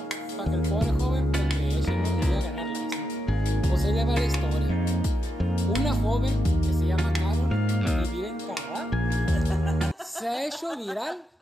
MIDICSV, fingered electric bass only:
0, 0, Header, 1, 2, 480
1, 0, Start_track
1, 0, Tempo, 705882
1, 551, Time_signature, 4, 2, 24, 8
1, 6742, End_track
2, 0, Start_track
2, 0, Title_t, "Fingered electric bass"
2, 0, Program_c, 0, 33
2, 314, Note_on_c, 0, 39, 85
2, 524, Note_off_c, 0, 39, 0
2, 552, Note_on_c, 0, 37, 98
2, 1249, Note_off_c, 0, 37, 0
2, 1274, Note_on_c, 0, 41, 100
2, 1511, Note_off_c, 0, 41, 0
2, 1511, Note_on_c, 0, 37, 79
2, 1617, Note_off_c, 0, 37, 0
2, 2231, Note_on_c, 0, 32, 97
2, 2443, Note_off_c, 0, 32, 0
2, 2471, Note_on_c, 0, 37, 97
2, 3168, Note_off_c, 0, 37, 0
2, 3190, Note_on_c, 0, 41, 91
2, 3402, Note_off_c, 0, 41, 0
2, 3672, Note_on_c, 0, 41, 91
2, 3883, Note_off_c, 0, 41, 0
2, 3910, Note_on_c, 0, 32, 77
2, 4368, Note_off_c, 0, 32, 0
2, 4389, Note_on_c, 0, 39, 99
2, 5087, Note_off_c, 0, 39, 0
2, 5107, Note_on_c, 0, 44, 97
2, 5350, Note_off_c, 0, 44, 0
2, 5350, Note_on_c, 0, 39, 80
2, 5457, Note_off_c, 0, 39, 0
2, 6066, Note_on_c, 0, 34, 97
2, 6280, Note_off_c, 0, 34, 0
2, 6309, Note_on_c, 0, 39, 100
2, 6742, Note_off_c, 0, 39, 0
2, 6742, End_track
0, 0, End_of_file